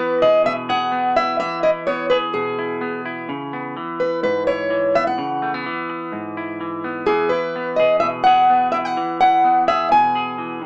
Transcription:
0.00 1.39 E3 medium
0.00 0.91 B3 medium
0.00 1.16 E4 medium
0.00 0.19 B4 medium
0.22 0.69 G#4 medium
0.22 0.46 D#5 medium
0.44 1.39 B2 medium
0.44 0.52 E5 loud
0.69 2.11 G#4 medium
0.69 1.16 F#5 loud
0.92 1.87 B3 medium
1.16 1.63 E4 medium
1.16 1.39 E5 medium
1.40 3.76 E3 medium
1.40 1.62 E5 loud
1.63 2.58 E4 medium
1.63 1.70 D#5 medium
1.87 2.81 B3 medium
1.87 2.09 C#5 medium
2.10 5.45 G#4 medium
2.10 2.16 B4 medium
2.34 3.29 B2 medium
2.34 3.01 G#4 medium
2.59 3.05 E4 medium
2.81 3.32 B3 medium
3.05 4.47 E4 medium
3.29 3.76 C#3 medium
3.53 4.95 B3 medium
3.77 4.70 E3 medium
4.00 4.22 B4 medium
4.23 5.15 G#2 medium
4.23 4.45 B4 medium
4.47 6.37 E4 medium
4.47 4.96 C#5 medium
4.70 5.66 E3 medium
4.95 5.21 B3 medium
4.95 5.07 E5 medium
5.07 5.51 F#5 medium
5.18 5.65 C#3 medium
5.42 5.54 A3 medium
5.54 6.83 B3 soft
5.66 6.60 E3 medium
5.90 muted clean electric guitar stroke medium
6.12 7.04 G#2 medium
6.37 7.09 E4 medium
6.61 7.07 E3 medium
6.84 7.08 B3 medium
7.07 8.97 E3 medium
7.07 7.55 B3 medium
7.07 7.29 G#4 medium
7.07 muted clean electric guitar stroke soft
7.29 8.74 E4 medium
7.29 7.79 B4 medium
7.56 8.49 B3 medium
7.76 8.26 G#4 medium
7.76 7.99 D#5 medium
8.00 8.97 B2 medium
8.00 8.07 E5 medium
8.24 9.68 G#4 medium
8.24 8.68 F#5 medium
8.50 9.44 B3 medium
8.72 9.21 E4 medium
8.72 8.77 E5 medium
8.85 9.19 F#5 medium
8.97 10.37 E3 medium
9.21 10.65 E4 medium
9.21 9.68 F#5 loud
9.44 10.65 B3 medium
9.68 10.15 G#4 medium
9.68 9.91 E5 medium
9.91 10.61 B2 medium
9.91 10.58 G#5 medium
10.15 10.65 G#4 medium
10.38 10.62 E3 medium
10.62 10.65 D#3 medium

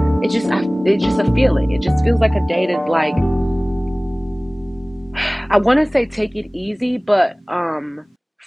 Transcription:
0.00 0.16 D2 loud
0.00 0.29 F#3 medium
0.00 0.29 A#3 medium
0.00 0.29 C4 medium
0.00 0.30 D4 medium
0.00 0.30 A4 loud
0.44 0.91 F#3 medium
0.44 0.92 A#3 medium
0.44 0.92 C4 medium
0.44 0.92 D4 medium
0.44 0.93 E4 medium
1.01 1.13 A#1 soft
1.01 1.71 F#3 medium
1.01 1.71 A#3 medium
1.01 1.71 C4 medium
1.01 1.72 D4 medium
1.01 1.72 A4 medium
1.28 1.80 A#1 medium
1.87 2.47 D2 medium
1.87 2.27 F#5 medium
2.31 2.71 A5 medium
2.56 2.73 A#4 soft
2.56 2.73 D5 medium
2.74 2.98 D5 medium
2.74 2.98 F#5 medium
2.74 3.15 C6 medium
2.99 3.42 F#5 soft
2.99 3.41 A5 medium
3.13 6.59 F3 medium
3.13 6.61 A3 medium
3.17 6.64 F1 medium
3.17 6.64 C4 medium
3.17 6.66 E4 medium
3.22 6.69 G4 medium

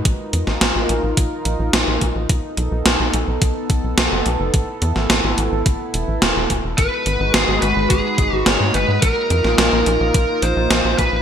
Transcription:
0.00 4.50 D#4 medium
0.05 0.17 A#1 loud
0.05 2.27 F4 medium
0.05 2.27 A#4 medium
0.05 kick loud
0.05 closed hi-hat medium
0.33 0.45 F2 medium
0.33 closed hi-hat medium
0.47 0.59 A#1 medium
0.47 snare soft
0.61 0.73 A#1 loud
0.61 snare loud
0.61 closed hi-hat medium
0.75 0.87 A#1 medium
0.89 1.01 A#1 medium
0.89 closed hi-hat medium
1.03 1.15 A#1 medium
1.17 1.29 A#1 loud
1.17 kick loud
1.17 closed hi-hat medium
1.45 1.57 A#1 medium
1.45 closed hi-hat medium
1.59 1.71 A#1 medium
1.73 1.85 A#1 medium
1.73 snare loud
1.73 closed hi-hat medium
1.87 1.99 A#1 medium
2.01 2.13 A#1 medium
2.01 kick medium
2.01 closed hi-hat medium
2.15 2.27 A#1 medium
2.29 2.41 B1 loud
2.29 6.74 B3 medium
2.29 6.74 A4 medium
2.29 kick loud
2.29 closed hi-hat medium
2.57 2.69 B1 medium
2.57 closed hi-hat medium
2.72 2.83 B1 medium
2.86 2.97 B1 loud
2.86 snare loud
2.86 closed hi-hat medium
3.00 3.11 B1 medium
3.14 3.25 B1 medium
3.14 closed hi-hat medium
3.28 3.39 B1 medium
3.42 3.53 B1 loud
3.42 kick loud
3.42 closed hi-hat medium
3.70 3.81 B1 medium
3.70 kick loud
3.70 closed hi-hat medium
3.84 3.95 B1 medium
3.98 4.09 B1 medium
3.98 snare loud
3.98 closed hi-hat medium
4.12 4.23 F#1 medium
4.26 4.37 B1 medium
4.26 closed hi-hat medium
4.40 4.51 F#1 medium
4.54 4.65 A1 loud
4.54 6.76 E4 medium
4.54 kick loud
4.54 closed hi-hat medium
4.82 4.93 E2 medium
4.82 closed hi-hat medium
4.96 5.07 A1 medium
4.96 snare soft
5.10 5.21 A1 loud
5.10 snare loud
5.10 closed hi-hat medium
5.24 5.35 A1 medium
5.38 5.49 A1 medium
5.38 closed hi-hat medium
5.52 5.63 A1 medium
5.66 5.77 A1 loud
5.66 kick loud
5.66 closed hi-hat medium
5.94 6.05 E1 medium
5.94 closed hi-hat medium
6.08 6.19 A1 medium
6.22 6.33 E1 medium
6.22 snare loud
6.22 closed hi-hat medium
6.36 6.47 E1 medium
6.50 6.61 E1 medium
6.50 kick medium
6.50 closed hi-hat medium
6.64 6.75 E1 medium
6.78 6.89 G#1 loud
6.78 9.00 G#3 medium
6.78 11.22 D#4 medium
6.78 9.00 F#4 medium
6.78 7.30 B4 loud
6.78 9.00 B4 medium
6.78 kick loud
6.78 closed hi-hat medium
7.06 7.17 G#1 medium
7.06 closed hi-hat medium
7.20 7.31 G#1 medium
7.34 7.45 G#1 loud
7.34 7.62 G#4 medium
7.34 snare loud
7.34 closed hi-hat medium
7.48 7.59 G#1 medium
7.62 7.73 G#1 medium
7.62 7.88 B4 loud
7.62 closed hi-hat medium
7.76 7.88 G#1 medium
7.90 8.02 G#1 loud
7.90 8.35 G#4 medium
7.90 kick loud
7.90 closed hi-hat medium
8.18 8.30 G#1 loud
8.18 kick loud
8.18 closed hi-hat medium
8.32 8.44 G#1 medium
8.32 8.48 F#4 medium
8.46 8.58 G#1 medium
8.46 8.75 C#5 loud
8.46 snare loud
8.46 closed hi-hat medium
8.60 8.72 G#2 medium
8.74 8.86 G#1 medium
8.74 9.00 B4 medium
8.74 closed hi-hat medium
8.88 9.00 G#2 medium
9.02 9.14 A#1 loud
9.02 11.22 A#3 medium
9.02 11.22 F4 medium
9.02 9.54 A#4 loud
9.02 kick loud
9.02 closed hi-hat medium
9.30 9.42 F2 medium
9.30 closed hi-hat medium
9.44 9.56 A#1 medium
9.44 snare soft
9.58 9.70 A#1 loud
9.58 10.45 A#4 medium
9.58 snare loud
9.58 closed hi-hat medium
9.72 9.84 A#1 medium
9.86 9.98 A#1 medium
9.86 closed hi-hat medium
10.00 10.12 A#1 medium
10.14 10.26 A#1 loud
10.14 kick loud
10.14 closed hi-hat medium
10.42 10.54 A#1 medium
10.42 11.00 C5 loud
10.42 closed hi-hat medium
10.56 10.68 A#1 medium
10.70 10.82 A#1 loud
10.70 snare loud
10.70 closed hi-hat medium
10.85 10.96 A#1 medium
10.98 11.10 A#1 medium
10.98 11.22 B4 loud
10.98 kick medium
10.98 closed hi-hat medium
11.13 11.22 A#1 medium

